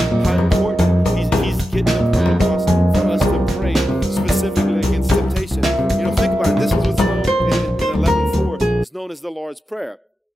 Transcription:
Already playing: tine electric piano G3
0.00 tine electric piano C4 F4 A#4 D#5
0.11 fingered electric bass A#2, high conga
0.25 fingered electric bass F2, kick, closed hi-hat
0.38 muted conga, low conga
0.50 tine electric piano G3 C4 F4 A#4 D#5, kick, snare, closed hi-hat, high conga
0.66 muted fingered electric bass stroke
0.79 fingered electric bass F2, closed hi-hat, low conga
1.05 fingered electric bass A#1, closed hi-hat, high conga
1.19 low conga
1.32 fingered electric bass A#1, kick, closed hi-hat, muted conga, low conga
1.46 high conga
1.60 kick, closed hi-hat
1.73 fingered electric bass A#1, low conga
1.85 tine electric piano G3 C4 F4 A#4 D#5, snare, closed hi-hat
1.99 fingered electric bass A#2, high conga
2.13 fingered electric bass F2, kick, closed hi-hat
2.26 muted conga, low conga
2.40 tine electric piano G3 C4 F4 A#4 D#5, kick, closed hi-hat, high conga
2.55 muted fingered electric bass stroke
2.67 fingered electric bass F2, tine electric piano G#5, closed hi-hat, low conga
2.94 fingered electric bass G2, tine electric piano D#5, kick, snare, closed hi-hat, high conga
3.08 low conga
3.20 fingered electric bass C2, tine electric piano G3 C4 F4 A#4 D5, kick, closed hi-hat, muted conga, low conga
3.35 high conga
3.48 kick, snare, closed hi-hat
3.62 fingered electric bass C2, low conga
3.74 tine electric piano G3 C4 F4 A#4 C5, snare, closed hi-hat
3.89 fingered electric bass C3, high conga
4.02 fingered electric bass G2, kick, closed hi-hat
4.17 muted conga, low conga
4.28 tine electric piano G3 C4 F4 A#4 D5, kick, snare, closed hi-hat, high conga
4.44 muted fingered electric bass stroke
4.56 fingered electric bass G2, closed hi-hat, low conga
4.83 fingered electric bass C2, snare, closed hi-hat, high conga
4.98 low conga
5.09 fingered electric bass C2, kick, closed hi-hat, muted conga, low conga
5.24 high conga, low conga
5.36 kick, closed hi-hat, low conga
5.51 fingered electric bass C2, low conga
5.63 tine electric piano G3 C4 F4 A#4 E5, snare, closed hi-hat
5.78 fingered electric bass C3, high conga
5.90 fingered electric bass G2, kick, closed hi-hat
6.05 muted conga, low conga
6.17 tine electric piano G3 C4 F4 A#4 E5, kick, closed hi-hat, high conga
6.32 muted fingered electric bass stroke, low conga
6.44 fingered electric bass G2, closed hi-hat, low conga
6.57 high tom
6.71 fingered electric bass A1, kick, high conga
6.85 kick, low conga
6.97 fingered electric bass A#1, tine electric piano G3 C4 F4 A#4 D5, nylon-string guitar D5, kick, closed hi-hat, muted conga, high conga
7.12 low conga
7.24 nylon-string guitar C5, muted fingered electric bass stroke, kick, closed hi-hat, low conga
7.39 fingered electric bass A#1, high conga
7.51 tine electric piano G3 C4 F4 A#4 D5, snare, closed hi-hat
7.68 fingered electric bass A#1
7.79 nylon-string guitar C5, muted fingered electric bass stroke, kick, closed hi-hat
7.94 fingered electric bass D2, muted conga, high conga
8.06 tine electric piano G3 C4 F4 A#4 C5, nylon-string guitar A#4, kick, closed hi-hat, low conga
8.33 fingered electric bass D2, closed hi-hat, high conga
8.46 low conga
8.60 fingered electric bass A#1, nylon-string guitar G#4, closed hi-hat

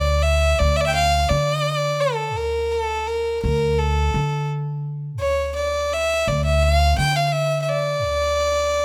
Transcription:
Already playing: upright bass D2, violin D5
0.22 violin E5
0.59 upright bass D2, violin D5
0.76 violin E5
0.81 violin D5
0.85 violin E5 G5
0.95 violin F5
1.28 upright bass D3, violin D5
2.00 violin A4
2.37 upright bass D2, violin A#4
2.71 violin A4
3.07 violin A#4
3.43 upright bass D2, violin A#4
3.78 violin A4
4.14 upright bass D3
5.19 upright bass D2, violin C#5
5.55 violin D5
5.93 violin E5
6.27 upright bass D2, violin D5
6.45 violin E5
6.63 violin F5
6.98 upright bass D3, violin G5
7.16 violin F5
7.27 violin F5
7.32 violin E5
7.62 violin E5
7.69 violin D5
8.05 upright bass D2

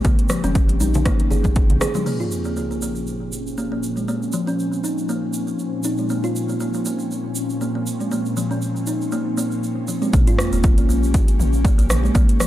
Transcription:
Already playing: ambient pad C#3 C4 G4
0.04 analog synth bass A#1, kalimba A#3, kick, closed hi-hat, muted conga, high conga, low conga, shaker
0.19 closed hi-hat
0.29 kalimba F3, cross-stick, muted conga, shaker
0.44 analog synth bass F1, kalimba C#4, closed hi-hat, mid tom, high conga, shaker
0.55 kick, closed hi-hat, shaker
0.69 closed hi-hat, muted conga
0.80 analog synth bass A#1, kalimba D#4, high conga, shaker
0.94 closed hi-hat, muted conga, low conga, shaker
1.05 kalimba A#3, kick, cross-stick, closed hi-hat, mid tom, shaker
1.20 closed hi-hat, muted conga
1.31 analog synth bass G1, kalimba G#4, low conga, shaker
1.44 kick, muted conga, high conga, shaker
1.55 kick, closed hi-hat, shaker
1.70 analog synth bass A#1, closed hi-hat, low conga
1.81 kalimba G#4, cross-stick, mid tom, muted conga, shaker
1.94 kalimba F3, high conga, shaker
2.06 ambient pad A#2 F3 C4 C#4, kalimba A#3, crash, sub drop, shaker
2.20 kalimba F4, shaker
2.31 shaker
2.45 kalimba A#3, shaker
2.57 kalimba A#3, shaker
2.71 kalimba A#3, shaker
2.82 kalimba A#3, shaker
2.95 shaker
3.07 shaker
3.32 shaker
3.47 shaker
3.58 kalimba A#3, shaker
3.72 kalimba A#3
3.83 shaker
3.97 kalimba G#3, shaker
4.08 kalimba A#3, shaker
4.22 shaker
4.32 kalimba F3, shaker
4.47 kalimba C#4, shaker
4.59 shaker
4.73 shaker
4.84 kalimba D#4, shaker
4.98 shaker
5.09 kalimba A#3, shaker
5.33 shaker
5.47 shaker
5.59 shaker
5.83 kalimba D#4, shaker
5.98 kalimba G#3, shaker
6.09 kalimba A#3, shaker
6.24 kalimba F4, shaker
6.36 shaker
6.49 kalimba A#3, shaker
6.60 kalimba A#3, shaker
6.74 kalimba A#3, shaker
6.85 kalimba A#3, shaker
6.99 shaker
7.11 shaker
7.35 shaker
7.50 shaker
7.61 kalimba A#3, shaker
7.75 kalimba A#3
7.87 shaker
8.00 kalimba G#3, shaker
8.12 kalimba A#3, shaker
8.26 shaker
8.37 kalimba F3, shaker
8.51 kalimba C#4, shaker
8.62 shaker
8.76 shaker
8.86 kalimba D#4, shaker
9.02 shaker
9.12 kalimba A#3, shaker
9.38 kalimba A#3, shaker
9.51 shaker
9.63 shaker
9.88 kalimba F3, shaker
10.02 kalimba G#3, shaker
10.13 analog synth bass A#1, kalimba A#3, ambient pad A#3 C#4 G4, kick, closed hi-hat, sub drop, shaker
10.27 kalimba F4, closed hi-hat, shaker
10.39 cross-stick, shaker
10.52 analog synth bass F1, kalimba A#3, closed hi-hat, shaker
10.63 kalimba A#3, kick, closed hi-hat, shaker
10.78 kalimba A#3, closed hi-hat, shaker
10.89 analog synth bass A#1, kalimba A#3, shaker
11.03 shaker
11.14 kick, closed hi-hat, shaker
11.28 closed hi-hat, shaker
11.39 analog synth bass A#1, mid tom, shaker
11.53 shaker
11.65 kalimba A#3, kick, closed hi-hat, shaker
11.78 analog synth bass A#1, kalimba A#3, closed hi-hat, shaker
11.90 cross-stick, mid tom, shaker
12.04 kalimba G#3, shaker
12.15 analog synth bass A#1, kalimba A#3, kick, closed hi-hat, shaker
12.29 closed hi-hat, shaker
12.40 kalimba F3, cross-stick, shaker

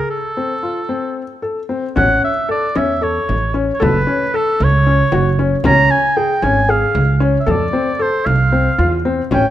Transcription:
Already playing: grand piano G#4
0.10 oboe A4
0.37 grand piano C4
0.63 grand piano F4
0.89 grand piano C4
1.42 grand piano A4
1.69 grand piano C4
1.96 upright bass A1, grand piano C#4, oboe F#5, frame drum
2.24 oboe E5
2.49 grand piano A4, oboe D5
2.75 upright bass E2, grand piano C#4, oboe E5, frame drum
3.01 grand piano A4, oboe C#5
3.29 upright bass A1, frame drum
3.54 grand piano C#4
3.74 oboe C#5
3.80 upright bass F#1, grand piano A4, oboe B4, frame drum
4.07 grand piano C#4
4.34 grand piano A4, oboe A4
4.60 upright bass C#2, oboe C#5, frame drum
4.87 grand piano C#4
5.12 upright bass F#1, grand piano F#4, frame drum
5.39 grand piano C#4
5.64 upright bass C#2, grand piano C#4, oboe A#5, frame drum
5.91 oboe G#5
6.16 grand piano G#4, oboe G5
6.42 upright bass G#1, grand piano C#4, oboe G#5, frame drum
6.69 grand piano G#4, oboe F5
6.95 upright bass C#2, frame drum
7.20 grand piano C#4
7.40 oboe E5
7.46 upright bass F2, grand piano A4, frame drum
7.51 oboe D5
7.73 grand piano C4, frame drum
7.99 grand piano A4, oboe C5, frame drum
8.26 upright bass C2, oboe F5, frame drum
8.52 grand piano C4
8.78 upright bass E2, grand piano F4, frame drum
9.05 grand piano C4
9.31 upright bass A1, grand piano C#4, oboe G5, frame drum

